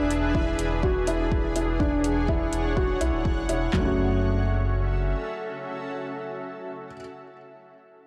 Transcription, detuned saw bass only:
0.00 0.54 E1 medium
0.59 2.48 E1 medium
2.53 2.96 E1 medium
3.01 3.10 B1 medium
3.13 3.37 D1 medium
3.37 3.46 F#1 medium
3.49 3.68 E1 medium
3.73 5.15 F#1 medium

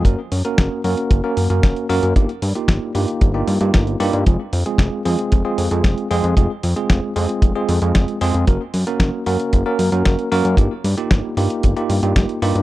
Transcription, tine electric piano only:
0.05 0.19 A#3 medium
0.05 0.19 C#4 medium
0.05 0.19 F#4 medium
0.05 0.19 A#4 medium
0.45 0.81 A#3 medium
0.45 0.81 C#4 medium
0.45 0.81 F#4 medium
0.45 0.81 A#4 medium
0.84 1.21 A#3 medium
0.84 1.21 C#4 medium
0.84 1.21 F#4 medium
0.84 1.21 A#4 medium
1.24 1.47 A#3 medium
1.24 1.47 C#4 medium
1.24 1.47 F#4 medium
1.24 1.47 A#4 medium
1.50 1.86 A#3 medium
1.50 1.86 C#4 medium
1.50 1.86 F#4 medium
1.50 1.86 A#4 medium
1.89 2.13 A#3 medium
1.89 2.13 C#4 medium
1.89 2.13 F#4 medium
1.89 2.13 A#4 loud
2.16 2.29 A#3 medium
2.16 2.29 D#4 medium
2.16 2.29 F4 medium
2.16 2.29 G4 medium
2.55 2.92 A#3 medium
2.55 2.92 D#4 medium
2.55 2.92 F4 medium
2.55 2.92 G4 medium
2.95 3.31 A#3 medium
2.95 3.31 D#4 medium
2.95 3.31 F4 medium
2.95 3.31 G4 medium
3.34 3.58 A#3 medium
3.34 3.58 D#4 medium
3.34 3.58 F4 medium
3.34 3.58 G4 medium
3.61 3.97 A#3 medium
3.61 3.97 D#4 medium
3.61 3.97 F4 medium
3.61 3.97 G4 medium
4.00 4.23 A#3 medium
4.00 4.23 D#4 medium
4.00 4.23 F4 medium
4.00 4.23 G4 loud
4.26 4.40 G#3 medium
4.26 4.40 C4 medium
4.26 4.40 F4 medium
4.26 4.40 G#4 medium
4.66 5.02 G#3 medium
4.66 5.02 C4 medium
4.66 5.02 F4 medium
4.66 5.02 G#4 medium
5.05 5.42 G#3 medium
5.05 5.42 C4 medium
5.05 5.42 F4 medium
5.05 5.42 G#4 medium
5.45 5.68 G#3 medium
5.45 5.68 C4 medium
5.45 5.68 F4 medium
5.45 5.68 G#4 medium
5.71 6.08 G#3 medium
5.71 6.08 C4 medium
5.71 6.08 F4 medium
5.71 6.07 G#4 medium
6.11 6.34 G#3 medium
6.11 6.34 C4 medium
6.11 6.34 F4 medium
6.11 6.34 G#4 loud
6.37 6.50 G#3 medium
6.37 6.50 C4 medium
6.37 6.50 F4 medium
6.37 6.50 G#4 medium
6.76 7.13 G#3 medium
6.76 7.13 C4 medium
6.76 7.13 F4 medium
6.76 7.13 G#4 medium
7.16 7.52 G#3 medium
7.16 7.52 C4 medium
7.16 7.52 F4 medium
7.16 7.52 G#4 medium
7.55 7.79 G#3 medium
7.55 7.79 C4 medium
7.55 7.79 F4 medium
7.55 7.79 G#4 medium
7.82 8.18 G#3 medium
7.82 8.18 C4 medium
7.82 8.18 F4 medium
7.82 8.18 G#4 medium
8.21 8.44 G#3 medium
8.21 8.44 C4 medium
8.21 8.44 F4 medium
8.21 8.44 G#4 loud
8.47 8.61 A#3 medium
8.47 8.61 C#4 medium
8.47 8.61 F#4 medium
8.47 8.61 A#4 medium
8.87 9.23 A#3 medium
8.87 9.23 C#4 medium
8.87 9.23 F#4 medium
8.87 9.23 A#4 medium
9.26 9.63 A#3 medium
9.26 9.63 C#4 medium
9.26 9.63 F#4 medium
9.26 9.63 A#4 medium
9.66 9.89 A#3 medium
9.66 9.89 C#4 medium
9.66 9.89 F#4 medium
9.66 9.89 A#4 loud
9.92 10.29 A#3 medium
9.92 10.29 C#4 medium
9.92 10.29 F#4 medium
9.92 10.29 A#4 medium
10.32 10.55 A#3 loud
10.32 10.55 C#4 medium
10.32 10.55 F#4 medium
10.32 10.55 A#4 loud
10.58 10.72 D#4 medium
10.58 10.72 F4 medium
10.58 10.72 G4 medium
10.98 11.34 A#3 medium
10.98 11.34 D#4 medium
10.98 11.34 F4 medium
10.98 11.34 G4 medium
11.37 11.73 A#3 medium
11.37 11.73 D#4 medium
11.37 11.73 F4 medium
11.37 11.73 G4 medium
11.76 12.00 A#3 medium
11.76 12.00 D#4 medium
11.76 12.00 F4 medium
11.76 12.00 G4 medium
12.03 12.39 A#3 medium
12.03 12.39 D#4 medium
12.03 12.39 F4 medium
12.03 12.39 G4 medium
12.42 12.62 A#3 medium
12.42 12.62 D#4 medium
12.42 12.62 F4 medium
12.42 12.62 G4 loud

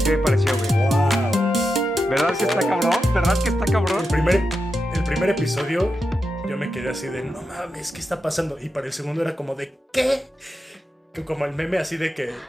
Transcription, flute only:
0.70 0.90 G5 medium
0.91 1.11 A5 medium
1.12 1.32 G5 medium
1.33 2.14 F5 loud
2.18 2.58 G5 medium
2.61 2.81 A5 medium
2.82 3.02 G5 medium
4.10 4.30 A5 medium
4.31 4.51 A#5 medium
4.52 4.73 A5 medium
4.74 5.55 G5 loud
5.59 5.79 F5 medium
5.80 6.00 G5 medium
6.02 6.22 A5 medium
6.23 6.43 A#5 medium
7.50 7.71 G5 medium
7.71 7.92 A5 medium
7.93 8.13 G5 medium
8.14 8.95 F5 loud
8.99 9.39 G5 medium
9.42 9.62 A5 medium
9.63 9.83 G5 medium

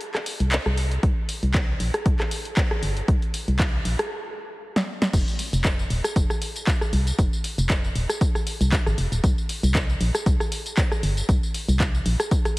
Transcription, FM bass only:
0.40 0.58 C2 medium
0.66 0.98 C2 loud
1.03 1.13 C2 loud
1.43 1.75 C2 loud
1.80 1.90 A#1 medium
2.06 2.16 C2 medium
2.83 3.02 G1 medium
3.08 3.18 C2 medium
3.48 3.80 C2 loud
3.85 3.95 A#1 medium
5.13 5.24 F1 loud
5.53 5.85 F1 loud
5.90 6.00 D#1 medium
6.16 6.26 F1 medium
6.93 7.12 C2 medium
7.19 7.29 F1 loud
7.58 7.90 F1 loud
7.96 8.06 D#1 medium
8.61 8.79 C2 medium
8.86 8.95 G#1 medium
8.98 9.08 F1 medium
9.12 9.20 D#1 loud
9.24 9.34 C2 loud
9.63 9.95 C2 loud
10.01 10.11 A#1 medium
10.26 10.36 C2 medium
11.03 11.22 G1 medium
11.29 11.39 C2 medium
11.68 12.01 C2 loud
12.06 12.16 A#1 medium

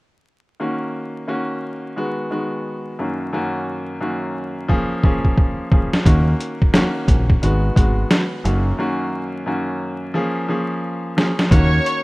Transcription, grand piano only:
0.60 1.24 D#3 medium
0.60 1.24 A#3 medium
0.60 1.25 C#4 medium
0.60 1.25 F#4 medium
1.27 1.95 D#3 medium
1.27 1.96 A#3 medium
1.27 1.97 C#4 medium
1.27 1.96 F#4 loud
1.96 2.29 D#3 medium
1.96 2.29 G#3 medium
1.96 2.29 B3 medium
1.96 2.29 F#4 loud
2.31 2.95 D#3 medium
2.31 2.95 G#3 medium
2.31 2.95 B3 medium
2.31 2.95 F#4 medium
2.99 3.31 F#2 medium
2.99 3.31 D#3 medium
2.99 3.31 A#3 medium
2.99 3.31 C#4 medium
2.99 3.32 F#4 medium
3.33 3.97 F#2 medium
3.33 3.97 D#3 medium
3.33 3.97 A#3 medium
3.33 3.97 C#4 medium
3.33 3.98 F#4 loud
4.01 4.69 F#2 medium
4.01 4.69 D#3 medium
4.01 4.67 A#3 medium
4.01 4.68 C#4 medium
4.01 4.70 F#4 medium
4.68 5.01 F3 loud
4.68 5.01 A#3 medium
4.68 5.01 C#4 medium
4.68 5.02 G#4 loud
5.03 5.67 F3 medium
5.03 5.68 A#3 medium
5.03 5.68 C#4 medium
5.03 5.68 G#4 loud
5.71 6.04 F3 medium
5.71 6.04 A#3 medium
5.71 6.04 C#4 medium
5.71 6.04 G#4 medium
6.05 6.69 D#3 medium
6.05 6.70 A#3 medium
6.05 6.70 C#4 medium
6.05 6.70 F#4 medium
6.73 7.41 D#3 medium
6.73 7.42 A#3 medium
6.73 7.42 C#4 medium
6.73 7.42 F#4 loud
7.42 7.74 D#3 medium
7.42 7.74 G#3 medium
7.42 7.75 B3 medium
7.42 7.75 F#4 loud
7.76 8.40 D#3 medium
7.76 8.40 G#3 medium
7.76 8.40 B3 medium
7.76 8.41 F#4 medium
8.44 8.76 F#2 medium
8.44 8.76 D#3 medium
8.44 8.77 A#3 medium
8.44 8.77 C#4 medium
8.44 8.77 F#4 medium
8.78 9.42 F#2 medium
8.78 9.43 D#3 medium
8.78 9.43 A#3 medium
8.78 9.43 C#4 medium
8.78 9.43 F#4 loud
9.46 10.15 F#2 medium
9.46 10.15 D#3 medium
9.46 10.13 A#3 medium
9.46 10.13 C#4 medium
9.46 10.15 F#4 loud
10.14 10.46 F3 loud
10.14 10.47 A#3 medium
10.14 10.47 C#4 medium
10.14 10.47 G#4 loud
10.48 11.13 F3 medium
10.48 11.13 A#3 medium
10.48 11.13 C#4 medium
10.48 11.14 G#4 loud
11.17 11.49 F3 medium
11.17 11.49 A#3 medium
11.17 11.50 C#4 medium
11.17 11.50 G#4 medium
11.51 12.04 D#3 medium
11.51 12.04 A#3 medium
11.51 12.04 C#4 medium
11.51 12.04 F#4 medium

